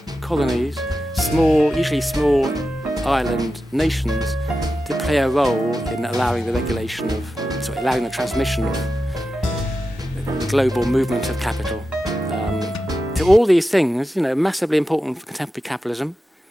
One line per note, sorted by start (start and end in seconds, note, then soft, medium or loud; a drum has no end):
0.07 0.47 C#2 medium
0.07 brush sweep soft
0.07 kick soft
0.07 snare soft
0.36 0.48 C3 medium
0.36 0.48 F3 medium
0.36 0.48 A#3 medium
0.36 0.48 D#4 medium
0.48 0.89 D#2 medium
0.48 kick soft
0.48 snare medium
0.48 hi-hat pedal soft
0.76 1.19 C#5 medium
0.76 snare soft
0.90 1.30 F2 medium
0.90 brush sweep soft
0.90 kick soft
0.90 snare soft
1.17 1.31 C3 medium
1.17 1.31 F3 medium
1.17 1.31 A#3 medium
1.17 1.57 F5 loud
1.17 kick medium
1.17 ride medium
1.21 1.32 D#4 medium
1.31 1.57 C#2 medium
1.31 hi-hat pedal soft
1.58 1.72 D#5 medium
1.58 muted upright bass stroke soft
1.72 2.12 C2 medium
1.72 2.12 D#5 medium
1.72 brush sweep soft
1.72 kick soft
1.72 snare soft
2.13 2.39 A#1 medium
2.13 2.57 D5 medium
2.13 kick soft
2.13 snare medium
2.13 hi-hat pedal medium
2.41 2.55 F#3 medium
2.41 2.55 A3 medium
2.41 2.55 C4 medium
2.41 2.56 D#4 medium
2.41 muted upright bass stroke soft
2.41 snare soft
2.55 2.81 F1 medium
2.55 2.85 C5 medium
2.55 brush sweep soft
2.55 kick soft
2.55 snare soft
2.83 2.95 F#3 medium
2.83 2.96 A3 medium
2.83 2.96 C4 medium
2.83 2.96 D#4 medium
2.83 3.23 D#5 medium
2.83 muted upright bass stroke soft
2.96 3.36 A1 medium
2.96 kick soft
2.96 snare medium
2.96 hi-hat pedal medium
3.25 3.37 D#3 medium
3.25 3.37 G#3 medium
3.25 3.37 C#4 medium
3.25 3.38 F4 medium
3.25 snare soft
3.38 3.78 A#1 medium
3.38 brush sweep soft
3.38 kick soft
3.38 snare soft
3.79 4.19 C2 medium
3.79 kick soft
3.79 snare medium
3.79 hi-hat pedal medium
4.07 4.46 C#5 medium
4.07 snare soft
4.21 4.61 C#2 medium
4.21 brush sweep medium
4.21 kick soft
4.21 snare soft
4.48 4.60 D#3 medium
4.48 4.61 G#3 medium
4.48 4.61 C#4 medium
4.48 4.61 F4 medium
4.48 4.92 F5 loud
4.61 4.87 D2 medium
4.61 kick soft
4.61 snare medium
4.61 hi-hat pedal medium
4.90 5.02 D#3 medium
4.90 5.03 G#3 medium
4.90 5.03 C#4 medium
4.90 5.03 F4 medium
4.90 5.03 D#5 medium
4.90 snare soft
5.03 5.43 D#2 medium
5.03 5.46 C#5 medium
5.03 brush sweep soft
5.03 kick soft
5.03 snare soft
5.44 5.85 A#2 medium
5.44 5.86 D#3 medium
5.44 5.87 G#3 medium
5.44 5.87 C#4 medium
5.44 5.87 F4 medium
5.44 5.87 D#5 medium
5.44 kick soft
5.44 snare medium
5.44 hi-hat pedal medium
5.73 snare soft
5.86 6.25 G#2 medium
5.86 6.15 F5 medium
5.86 brush sweep soft
5.86 kick soft
5.86 snare soft
6.13 6.53 F#5 medium
6.13 snare medium
6.13 ride medium
6.26 6.67 F#2 medium
6.26 hi-hat pedal medium
6.54 6.67 C3 medium
6.54 6.67 F3 medium
6.54 6.68 A#3 medium
6.54 6.68 C4 medium
6.54 kick soft
6.54 snare soft
6.68 6.94 F2 medium
6.68 brush sweep soft
6.68 kick soft
6.68 snare soft
6.95 7.10 C3 medium
6.95 7.10 F3 medium
6.95 7.10 A#3 medium
6.95 7.10 D#4 medium
6.95 muted upright bass stroke soft
7.09 7.49 D#2 medium
7.09 kick soft
7.09 snare medium
7.09 hi-hat pedal soft
7.36 7.50 C3 medium
7.36 7.50 F3 medium
7.36 7.51 A#3 medium
7.36 7.51 C#4 medium
7.36 7.80 C#5 medium
7.36 snare soft
7.50 7.76 C#2 medium
7.50 brush sweep soft
7.50 kick soft
7.50 snare soft
7.77 8.16 F5 medium
7.77 muted upright bass stroke soft
7.91 8.32 A#1 medium
7.91 kick soft
7.91 snare medium
7.91 hi-hat pedal medium
8.18 8.23 D#5 medium
8.18 snare soft
8.31 8.73 C2 medium
8.31 8.75 E5 medium
8.31 brush sweep soft
8.31 kick soft
8.31 snare soft
8.62 8.74 E3 medium
8.62 8.74 G3 medium
8.62 8.74 A#3 medium
8.62 8.75 C#4 medium
8.72 9.15 C#2 medium
8.72 9.12 C#5 medium
8.72 kick soft
8.72 snare medium
8.72 hi-hat pedal medium
9.15 9.56 A#1 medium
9.15 9.35 C5 medium
9.15 brush sweep soft
9.15 kick soft
9.15 snare soft
9.33 9.44 D#5 medium
9.43 9.56 E3 medium
9.43 9.56 G3 medium
9.43 9.57 A#3 medium
9.43 9.57 E4 medium
9.43 9.82 E5 medium
9.43 kick medium
9.43 ride medium
9.57 9.98 G1 medium
9.57 hi-hat pedal medium
9.98 10.39 F1 medium
9.98 brush sweep soft
9.98 kick soft
9.98 snare soft
10.26 10.39 C3 medium
10.26 10.39 F3 medium
10.26 10.40 A#3 medium
10.26 10.40 D#4 medium
10.40 10.80 G#1 medium
10.40 kick soft
10.40 snare medium
10.40 hi-hat pedal medium
10.68 11.13 C5 medium
10.68 snare soft
10.81 11.08 C2 medium
10.81 brush sweep medium
10.81 kick soft
10.81 snare soft
11.09 11.22 C3 medium
11.09 11.22 F3 medium
11.09 11.22 A#3 medium
11.09 11.23 F4 medium
11.09 11.24 D#5 medium
11.09 muted upright bass stroke soft
11.22 11.63 C#2 medium
11.22 11.66 C5 medium
11.22 kick soft
11.22 snare medium
11.22 hi-hat pedal medium
11.37 snare soft
11.51 snare soft
11.64 12.05 D#2 medium
11.64 11.71 C#5 medium
11.64 brush sweep medium
11.64 kick soft
11.64 snare soft
11.92 12.31 D#5 loud
12.05 12.46 F2 medium
12.05 12.47 D#3 medium
12.05 12.47 G#3 medium
12.05 12.48 C#4 medium
12.05 12.48 F4 medium
12.05 kick soft
12.05 snare medium
12.05 hi-hat pedal soft
12.32 12.46 F5 medium
12.47 12.88 G2 medium
12.47 13.13 E5 medium
12.61 snare soft
12.75 floor tom medium
12.88 13.29 E2 medium
12.88 13.13 D3 medium
12.88 13.13 G3 medium
12.88 13.14 C4 medium
12.88 13.14 G4 medium
12.88 snare medium
12.88 hi-hat pedal soft
13.16 kick medium
13.16 crash medium
13.30 13.37 F2 medium
13.30 brush sweep soft
13.30 kick soft
13.30 snare soft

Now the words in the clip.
colonies, small, usually small island nations, to play a role in allowing the regulation of, sorry, allowing the transmission of, or the global movement of capital. Um, so all these things, you know, massively important for contemporary capitalism,